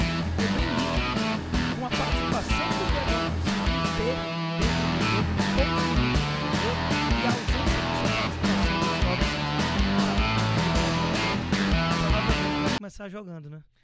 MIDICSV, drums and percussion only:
0, 0, Header, 1, 2, 480
1, 0, Start_track
1, 0, Tempo, 383387
1, 8, Time_signature, 4, 2, 24, 8
1, 16001, End_track
2, 0, Start_track
2, 0, Title_t, "Drums"
2, 8, Note_on_c, 9, 36, 105
2, 133, Note_off_c, 9, 36, 0
2, 482, Note_on_c, 9, 38, 119
2, 482, Note_on_c, 9, 46, 59
2, 607, Note_off_c, 9, 38, 0
2, 607, Note_off_c, 9, 46, 0
2, 735, Note_on_c, 9, 36, 98
2, 860, Note_off_c, 9, 36, 0
2, 969, Note_on_c, 9, 38, 104
2, 969, Note_on_c, 9, 46, 55
2, 1094, Note_off_c, 9, 38, 0
2, 1094, Note_off_c, 9, 46, 0
2, 1209, Note_on_c, 9, 36, 109
2, 1335, Note_off_c, 9, 36, 0
2, 1460, Note_on_c, 9, 38, 118
2, 1460, Note_on_c, 9, 46, 62
2, 1585, Note_off_c, 9, 38, 0
2, 1585, Note_off_c, 9, 46, 0
2, 1927, Note_on_c, 9, 38, 110
2, 1927, Note_on_c, 9, 46, 55
2, 1931, Note_on_c, 9, 36, 100
2, 2052, Note_off_c, 9, 38, 0
2, 2052, Note_off_c, 9, 46, 0
2, 2057, Note_off_c, 9, 36, 0
2, 2422, Note_on_c, 9, 38, 111
2, 2422, Note_on_c, 9, 46, 70
2, 2547, Note_off_c, 9, 38, 0
2, 2547, Note_off_c, 9, 46, 0
2, 2656, Note_on_c, 9, 36, 111
2, 2781, Note_off_c, 9, 36, 0
2, 2902, Note_on_c, 9, 38, 113
2, 2902, Note_on_c, 9, 46, 64
2, 3027, Note_off_c, 9, 38, 0
2, 3027, Note_off_c, 9, 46, 0
2, 3139, Note_on_c, 9, 36, 104
2, 3264, Note_off_c, 9, 36, 0
2, 3390, Note_on_c, 9, 38, 113
2, 3390, Note_on_c, 9, 46, 65
2, 3515, Note_off_c, 9, 38, 0
2, 3515, Note_off_c, 9, 46, 0
2, 3619, Note_on_c, 9, 36, 111
2, 3744, Note_off_c, 9, 36, 0
2, 3858, Note_on_c, 9, 38, 108
2, 3858, Note_on_c, 9, 46, 54
2, 3861, Note_on_c, 9, 36, 96
2, 3983, Note_off_c, 9, 38, 0
2, 3983, Note_off_c, 9, 46, 0
2, 3987, Note_off_c, 9, 36, 0
2, 4345, Note_on_c, 9, 38, 120
2, 4345, Note_on_c, 9, 46, 61
2, 4471, Note_off_c, 9, 38, 0
2, 4471, Note_off_c, 9, 46, 0
2, 4588, Note_on_c, 9, 36, 114
2, 4714, Note_off_c, 9, 36, 0
2, 4814, Note_on_c, 9, 38, 116
2, 4814, Note_on_c, 9, 46, 55
2, 4940, Note_off_c, 9, 38, 0
2, 4940, Note_off_c, 9, 46, 0
2, 5780, Note_on_c, 9, 38, 116
2, 5780, Note_on_c, 9, 49, 117
2, 5780, Note_on_c, 9, 57, 66
2, 5792, Note_on_c, 9, 36, 109
2, 5905, Note_off_c, 9, 38, 0
2, 5905, Note_off_c, 9, 49, 0
2, 5905, Note_off_c, 9, 57, 0
2, 5918, Note_off_c, 9, 36, 0
2, 6270, Note_on_c, 9, 38, 120
2, 6270, Note_on_c, 9, 57, 70
2, 6395, Note_off_c, 9, 38, 0
2, 6395, Note_off_c, 9, 57, 0
2, 6754, Note_on_c, 9, 38, 113
2, 6754, Note_on_c, 9, 57, 69
2, 6879, Note_off_c, 9, 38, 0
2, 6879, Note_off_c, 9, 57, 0
2, 6992, Note_on_c, 9, 36, 114
2, 7117, Note_off_c, 9, 36, 0
2, 7234, Note_on_c, 9, 38, 127
2, 7234, Note_on_c, 9, 57, 69
2, 7359, Note_off_c, 9, 38, 0
2, 7359, Note_off_c, 9, 57, 0
2, 7467, Note_on_c, 9, 36, 108
2, 7592, Note_off_c, 9, 36, 0
2, 7694, Note_on_c, 9, 38, 126
2, 7694, Note_on_c, 9, 57, 60
2, 7704, Note_on_c, 9, 36, 114
2, 7820, Note_off_c, 9, 38, 0
2, 7820, Note_off_c, 9, 57, 0
2, 7829, Note_off_c, 9, 36, 0
2, 8177, Note_on_c, 9, 38, 124
2, 8177, Note_on_c, 9, 57, 69
2, 8302, Note_off_c, 9, 38, 0
2, 8302, Note_off_c, 9, 57, 0
2, 8648, Note_on_c, 9, 38, 111
2, 8648, Note_on_c, 9, 57, 63
2, 8773, Note_off_c, 9, 38, 0
2, 8773, Note_off_c, 9, 57, 0
2, 8898, Note_on_c, 9, 36, 104
2, 9023, Note_off_c, 9, 36, 0
2, 9130, Note_on_c, 9, 38, 127
2, 9130, Note_on_c, 9, 57, 69
2, 9255, Note_off_c, 9, 38, 0
2, 9255, Note_off_c, 9, 57, 0
2, 9371, Note_on_c, 9, 36, 123
2, 9496, Note_off_c, 9, 36, 0
2, 9596, Note_on_c, 9, 38, 115
2, 9596, Note_on_c, 9, 57, 70
2, 9609, Note_on_c, 9, 36, 113
2, 9722, Note_off_c, 9, 38, 0
2, 9722, Note_off_c, 9, 57, 0
2, 9734, Note_off_c, 9, 36, 0
2, 10079, Note_on_c, 9, 38, 127
2, 10079, Note_on_c, 9, 57, 74
2, 10204, Note_off_c, 9, 38, 0
2, 10204, Note_off_c, 9, 57, 0
2, 10569, Note_on_c, 9, 38, 109
2, 10569, Note_on_c, 9, 57, 69
2, 10694, Note_off_c, 9, 38, 0
2, 10694, Note_off_c, 9, 57, 0
2, 10806, Note_on_c, 9, 36, 111
2, 10931, Note_off_c, 9, 36, 0
2, 11039, Note_on_c, 9, 38, 123
2, 11039, Note_on_c, 9, 57, 65
2, 11164, Note_off_c, 9, 38, 0
2, 11164, Note_off_c, 9, 57, 0
2, 11291, Note_on_c, 9, 36, 120
2, 11417, Note_off_c, 9, 36, 0
2, 11536, Note_on_c, 9, 36, 100
2, 11536, Note_on_c, 9, 38, 114
2, 11536, Note_on_c, 9, 57, 62
2, 11661, Note_off_c, 9, 36, 0
2, 11661, Note_off_c, 9, 38, 0
2, 11661, Note_off_c, 9, 57, 0
2, 12007, Note_on_c, 9, 38, 122
2, 12007, Note_on_c, 9, 57, 66
2, 12132, Note_off_c, 9, 38, 0
2, 12132, Note_off_c, 9, 57, 0
2, 12258, Note_on_c, 9, 36, 113
2, 12384, Note_off_c, 9, 36, 0
2, 12499, Note_on_c, 9, 38, 125
2, 12499, Note_on_c, 9, 57, 58
2, 12624, Note_off_c, 9, 38, 0
2, 12624, Note_off_c, 9, 57, 0
2, 12743, Note_on_c, 9, 36, 118
2, 12869, Note_off_c, 9, 36, 0
2, 12984, Note_on_c, 9, 38, 73
2, 13109, Note_off_c, 9, 38, 0
2, 13235, Note_on_c, 9, 38, 97
2, 13360, Note_off_c, 9, 38, 0
2, 13461, Note_on_c, 9, 38, 126
2, 13461, Note_on_c, 9, 49, 116
2, 13461, Note_on_c, 9, 57, 66
2, 13466, Note_on_c, 9, 36, 110
2, 13586, Note_off_c, 9, 38, 0
2, 13586, Note_off_c, 9, 49, 0
2, 13586, Note_off_c, 9, 57, 0
2, 13591, Note_off_c, 9, 36, 0
2, 13945, Note_on_c, 9, 38, 113
2, 13945, Note_on_c, 9, 57, 72
2, 14070, Note_off_c, 9, 38, 0
2, 14070, Note_off_c, 9, 57, 0
2, 14430, Note_on_c, 9, 38, 119
2, 14430, Note_on_c, 9, 57, 68
2, 14555, Note_off_c, 9, 38, 0
2, 14555, Note_off_c, 9, 57, 0
2, 14669, Note_on_c, 9, 36, 117
2, 14794, Note_off_c, 9, 36, 0
2, 14910, Note_on_c, 9, 38, 119
2, 14910, Note_on_c, 9, 57, 70
2, 15035, Note_off_c, 9, 38, 0
2, 15035, Note_off_c, 9, 57, 0
2, 15146, Note_on_c, 9, 36, 104
2, 15271, Note_off_c, 9, 36, 0
2, 15391, Note_on_c, 9, 36, 107
2, 15392, Note_on_c, 9, 38, 118
2, 15392, Note_on_c, 9, 57, 67
2, 15516, Note_off_c, 9, 36, 0
2, 15517, Note_off_c, 9, 38, 0
2, 15517, Note_off_c, 9, 57, 0
2, 15855, Note_on_c, 9, 38, 126
2, 15855, Note_on_c, 9, 57, 68
2, 15980, Note_off_c, 9, 38, 0
2, 15980, Note_off_c, 9, 57, 0
2, 16001, End_track
0, 0, End_of_file